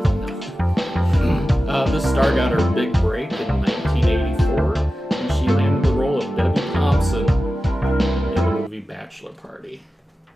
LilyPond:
<<
  \new Staff \with { instrumentName = "Ambient pad" } { \time 4/4 \key g \dorian \tempo 4 = 83 << { a''2 c'''4. a''8~ | a''1~ | a''2 c'''4. a''8 | } \\ { <bes g' g''>2 <d'' e''>4. <g' f''>8~ | <g' f''>4. <f' c'' d''>2~ <f' c'' d''>8 | <bes g' g''>2 <bes' d'' e''>4. <g' f''>8 | } >> }
  \new Staff \with { instrumentName = "Synth keys" } { \time 4/4 \key g \dorian <g bes d' f' a'>8 r4 <g c' d' e' bes'>4 <g c' d' e' bes'>16 <g c' d' e' bes'>8. <g c' e' f' a'>16 r16 | r4. <a c' d' f' c''>8 <a c' d' f' c''>16 r4 r16 <g bes d' f' a'>8~ | <g bes d' f' a'>4. <g c' d' e' bes'>4 <g c' d' e' bes'>16 <g c' d' e' bes'>8. <g c' e' f' a'>16 r16 | }
  \new Staff \with { instrumentName = "FM bass" } { \clef bass \time 4/4 \key g \dorian g,,16 r8 f,16 r16 f,8 f,,16 c,16 r8 c,8. f,16 r16 | f,16 r8 c,16 r16 d,8 c,16 r16 d,16 d,16 r8 d,16 g,16 r16 | g,,16 r8 f,16 r16 f,8 f,,16 c,16 r8 c,8. f,16 r16 | }
  \new DrumStaff \with { instrumentName = "Drums" } \drummode { \time 4/4 <hh bd>8 hh8 <hh sn>8 <hh bd>8 <hh bd>8 <hh bd>8 <hh sn>8 hh8 | <hh bd>8 <hh sn>8 <hh sn>8 <hh bd>8 <hh bd>8 hh8 <hh sn>8 hh8 | <hh bd>8 hh8 <hh sn>8 <hh bd>8 <hh bd>8 <hh bd>8 <hh sn>8 hh8 | }
>>